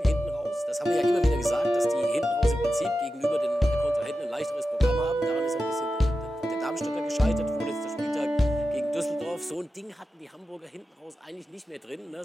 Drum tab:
BD |o--o--o--o--|o--o--o--o--|